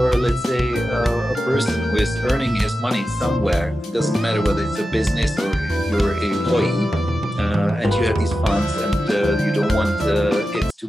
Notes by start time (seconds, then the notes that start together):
Already playing: G3 C4 E4 B4 E5
0.12 C3 E5, kick, closed hi-hat
0.29 kick
0.44 snare, closed hi-hat
0.59 C2, kick
0.74 A1 A3 C#4 G4 A#4 G5, closed hi-hat
0.91 A#1
1.04 A1 A5, kick, closed hi-hat
1.35 A3 C#4 G4 A#4 F5, closed hi-hat
1.52 A2 A3 A#3 G4 A#4
1.59 C#4
1.66 E2 G5, snare, closed hi-hat
1.98 A1, kick, closed hi-hat
2.15 snare
2.28 E5, kick, closed hi-hat
2.46 A1, snare
2.59 A2, kick, closed hi-hat
2.91 C5, snare, closed hi-hat
3.08 A1
3.22 D2 F3 D4 E4 C5, closed hi-hat
3.39 D#2
3.53 D2, kick, closed hi-hat
3.84 closed hi-hat
3.99 D3 F3 D4 E4 C5
4.14 A2 E5, snare, closed hi-hat
4.30 E3 D4 E4 C5
4.36 F3
4.45 D2, kick, closed hi-hat
4.75 A5, closed hi-hat
4.92 D2
5.07 D3, kick, closed hi-hat
5.23 kick
5.37 G5, snare, closed hi-hat
5.53 D2, kick
5.69 E2 F#3 D4 E4 B4, open hi-hat
5.75 G3
5.85 F2
5.93 F5
5.99 E2 E5, kick, snare
6.30 G3 D4 E4 B4, snare
6.45 E3 F3 D4 E4 B4, snare
6.51 G3 C#5
6.60 B2 D5, high tom
6.92 E2, high tom
7.08 mid tom
7.23 mid tom
7.38 E2
7.54 E3, mid tom
7.69 mid tom
7.83 G1 G#3 F4 G4 A#4, mid tom
7.91 B4
8.00 E1
8.15 E2, floor tom
8.31 D#2, floor tom
8.45 D2 F3 D4 E4 C5 E5, kick, crash
8.62 closed hi-hat
8.75 F3 D4 E4 C5, closed hi-hat
8.93 D3, kick, closed hi-hat
9.08 G5, snare
9.22 D2 F3 D4 E4 C5, closed hi-hat
9.39 D3, closed hi-hat
9.54 closed hi-hat
9.63 E5
9.68 F2 F3 D4 E4 C5 F5, kick, closed hi-hat
9.85 snare, closed hi-hat
10.00 D2 F3 D4 E4 D5 E5, closed hi-hat
10.16 closed hi-hat
10.31 D5, snare
10.47 closed hi-hat
10.55 D#5
10.61 C2 A3 D4 D#4 C5 E5, kick, closed hi-hat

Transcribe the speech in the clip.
are let's say uh, a person who is earning his money somewhere it doesn't matter whether it's a business or if you're an mm-hmm. employee mm-hmm. uh, and you have these funds and uh, you don't want uh, it to